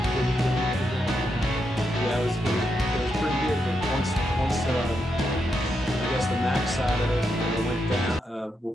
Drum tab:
CC |x-------|--------|x-------|--------|
HH |--o-o-o-|o-o-o-o-|--o-o-o-|o-o-o-o-|
SD |--o---o-|--o---o-|--o---o-|--o---o-|
BD |o-------|o-------|o-------|o-------|

CC |x-------|--------|
HH |--o-o-o-|o-o-o---|
SD |--o---o-|--o---oo|
BD |o-------|o-------|